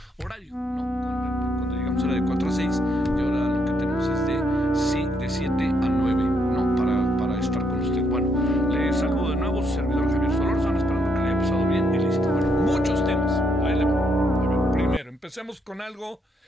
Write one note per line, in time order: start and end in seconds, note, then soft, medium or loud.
0.39 14.97 B1 medium
0.39 14.97 F#2 medium
0.45 1.90 B3 medium
1.94 2.46 C4 medium
2.45 3.95 D4 medium
3.94 4.44 E4 medium
4.43 5.14 D4 medium
5.40 6.40 C4 medium
6.38 7.34 B3 medium
7.34 7.42 B3 medium
7.40 7.51 C4 medium
7.50 8.09 B3 medium
8.34 9.28 D4 medium
9.82 10.33 D4 medium
10.31 12.31 E4 loud
12.30 13.77 D4 medium
13.78 14.32 D4 medium
14.31 14.97 B3 medium